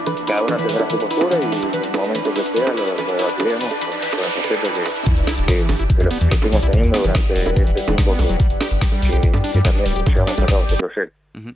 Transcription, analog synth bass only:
5.17 E1
5.38 E1
5.69 G1
5.79 G1
6.00 E2
6.21 E2
6.52 B1
6.63 B1
6.84 E2
7.04 F#1
7.36 E1
7.46 E1
7.67 E1
7.88 E1
8.19 B1
8.29 E1
8.50 G1
8.71 G1
9.02 B1
9.13 B1
9.34 G2
9.54 G2
9.86 D1
9.96 D1
10.17 G2
10.38 A1
10.69 G1

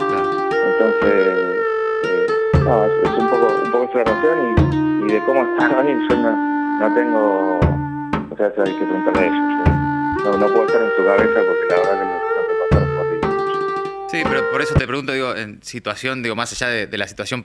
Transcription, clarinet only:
0.01 G4
0.53 A#4
1.53 A4
2.05 A#4
2.28 A4
2.54 A4
2.62 G4
2.68 A4
3.07 G4
3.13 A4
3.20 G4
4.06 F4
4.58 D#4
4.64 F4
4.72 D#4
5.01 G4
5.09 F4
5.60 D#4
6.10 D4
6.94 D#4
7.09 D4
7.40 D#4
7.54 D4
8.58 F4
8.65 D#4
9.14 D4
10.17 G4
10.68 A#4
11.72 A4
12.23 A#4
12.48 A4
12.74 A4
13.24 G4
14.27 A#4

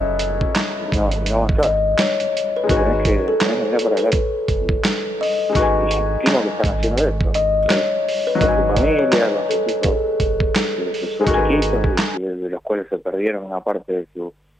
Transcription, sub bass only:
Already playing: F#1
0.93 G#1
2.70 G#1
4.49 F#1
5.56 G#1
6.64 G#1
8.41 G#1
10.20 F#1
11.27 G#1

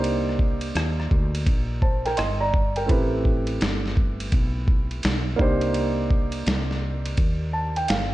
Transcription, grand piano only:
Already playing: A#3 D4 D#4 G4 C5
1.82 C5 A5
2.05 A#4 G5
2.17 D#5 C6
2.41 D5 A#5
2.76 A#4 G5
2.86 A3 C4 E4 G4
2.91 B4
5.36 A#3 D4 D#4 G4
5.41 C5
7.53 A5
7.77 G5
7.89 F5

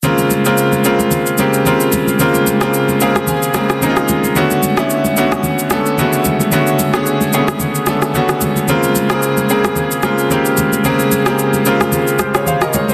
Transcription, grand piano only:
0.04 C#3 G#3 A#3 C4 F4
0.46 C#3 G#3 A#3 C4 F4
0.85 C#3 G#3 A#3 C4 F4
1.39 C#3 G#3 A#3 C4 G4
1.66 C#3 G#3 A#3 C4 F4
2.20 C#3 G#3 A#3 C4 F4
2.62 C#3 G#3 A#3 C4 F4
3.01 C#3 G#3 A#3 C4 G#4 F5
3.28 G#5
3.55 C#3 G#3 A#3 C4 G#4
3.82 C#3 G#3 A#3 C4 D#4 A#5
3.90 F4
4.36 D3 A3 B3 C#4 F#4
4.78 D3 A3 B3 C#4 E4
5.17 D3 A3 B3 C#4 F#4
5.71 D3 A3 B3 C#4 A4
5.98 C#3 A3 B3 C#4 F#4
6.05 D3
6.52 D3 A3 B3 C#4 F#4
6.94 D3 A3 B3 C#4 G#4
7.33 C#3 A3 B3 C#4 G#4
7.40 D3
7.87 D3 A3 B3 C#4 A4
8.15 C#3 A3 B3 C#4 F#4
8.21 D3
8.69 C#3 G#3 A#3 C4 F4
9.10 C#3 G#3 A#3 C4 G#4
9.50 C#3 G#3 A#3 C4 G#4
10.04 C#3 G#3 A#3 C4 F4
10.31 C#3 G#3 A#3 C4 G4
10.85 C#3 G#3 A#3 C4 G#4
11.27 C#3 G#3 A#3 C4 G4
11.66 C#3 G#3 A#3 C4 F4
12.20 G4 C5
12.35 G#4 C#5
12.47 C5 F5
12.62 A#4 D#5
12.74 G#4 C#5
12.89 G4 C5

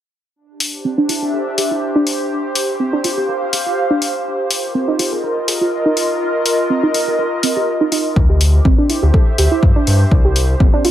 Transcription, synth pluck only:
0.85 C4
0.98 D4
1.09 E4
1.22 G4
1.33 A4
1.58 G4
1.71 E4
1.96 D4
2.80 C4
2.93 D4
3.04 F4
3.17 G4
3.29 A#4
3.53 G4
3.66 F4
3.91 D4
4.75 C4
4.88 D#4
4.99 F4
5.12 G#4
5.24 A#4
5.48 G#4
5.61 F4
5.86 D#4
6.70 C4
6.83 D#4
7.08 G4
7.19 A#4
7.43 C4
7.56 G4
7.81 D#4
7.92 D#4
8.30 G4
8.65 C4
8.78 D4
8.89 E4
9.03 G4
9.14 A4
9.38 G4
9.51 E4
9.76 D4
10.25 G4
10.60 C4
10.73 D4
10.85 F4

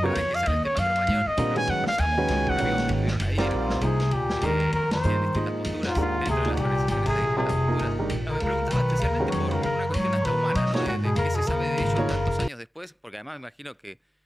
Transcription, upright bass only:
Already playing: F#2
0.16 F2
0.46 D#2
0.66 muted upright bass stroke
0.76 F#2
1.07 G#2
1.26 muted upright bass stroke
1.37 A#2
1.67 F#2
1.87 muted upright bass stroke
1.98 D#2
2.28 C#2
2.60 A#1
2.89 G#1
3.20 F#1
3.51 A#1
3.81 C2
4.11 D2
4.41 D#2
4.72 F2
5.04 G2
5.34 G#2
5.65 F2
5.96 D#2
6.27 D2
6.56 C2
6.88 G#1
7.18 A#1
7.50 F1
7.80 G1
8.10 A#1
8.42 C#2
8.72 B1
9.02 D#2
9.33 F2
9.63 F#2
9.95 G#2
10.25 A#2
10.55 B2
10.85 G#2
11.15 F2
11.47 D#2
11.79 G#1
12.09 F#1
12.39 A#1

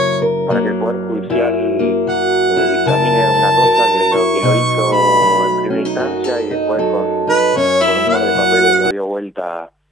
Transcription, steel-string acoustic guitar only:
Already playing: F#2 C#3 F#3 A#3 E4 A#4
0.22 A#4
0.50 F#3 A#3
1.30 F#2 E4
1.79 A#3
2.07 F#3
2.57 E4
2.86 C#3 A#4
3.34 E4
3.63 F#3 A#4
4.14 E4
4.42 B2 D#4
4.92 A3
5.22 F#3
5.70 C#4
5.85 D#4
5.99 F#2 F#4
6.24 A4
6.51 D#4
6.79 F#3 A4
7.27 D#4
7.56 F#2 C#4
7.81 E4
8.06 A#3
8.35 F#3
8.85 E4

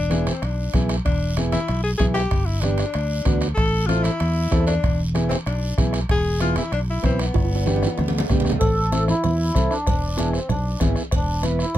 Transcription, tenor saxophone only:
Already playing: D4
0.27 C4
0.44 D4
1.05 D4
1.52 E4
1.83 G#4
1.98 G#4
2.14 G4
2.46 E4
2.61 D4
3.54 A4
3.86 F4
4.03 E4
4.67 D4
5.29 C4
5.47 D4
6.11 G#4
6.41 F4
6.58 E4
6.73 D4
6.90 E4
7.05 C4
7.22 B3

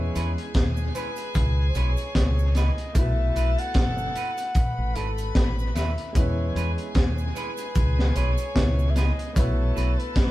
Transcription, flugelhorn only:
Already playing: C#5
0.95 B4
1.69 C5
1.76 C#5
2.56 D#5
2.97 E5
3.59 F#5
4.96 A4
5.75 E5
6.16 C#5
7.36 B4
8.15 C#5
8.90 E5
8.96 D#5
9.36 C#5
9.98 B4

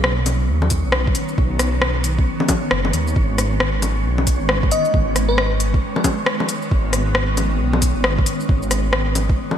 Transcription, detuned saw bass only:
Already playing: B1
0.49 D#2
0.85 B1
1.38 B1
2.71 F#1
2.93 D#2
3.16 G#1
4.05 B1
4.41 G#1
4.94 G#1
6.71 G#1
7.60 B1
7.96 G#1
8.49 G#1

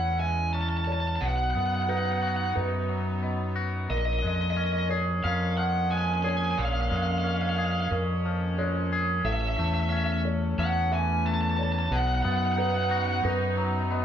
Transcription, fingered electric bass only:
Already playing: E2
1.22 B1
1.55 F#2
2.57 F#2
3.90 A#1
4.24 F2
5.25 F2
6.58 A#1
6.91 F2
7.91 F2
9.24 A1
9.58 E2
10.58 E2
11.91 B1
12.24 F#2
13.25 F#2

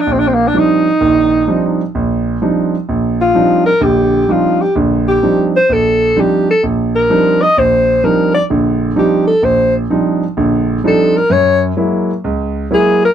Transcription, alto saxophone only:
0.00 D4
0.12 C4
0.19 D4
0.27 C4
0.34 A#3
0.48 D4
0.58 D#4
3.21 F4
3.66 A#4
3.83 G4
4.31 F4
4.61 G4
5.08 G4
5.56 C5
5.73 A4
6.20 G4
6.51 A4
6.96 A#4
7.42 D#5
7.59 C5
8.04 A#4
8.34 D5
8.99 G4
9.27 A4
9.45 C5
10.87 A4
11.17 A#4
11.32 C#5
12.74 G#4
13.05 A#4

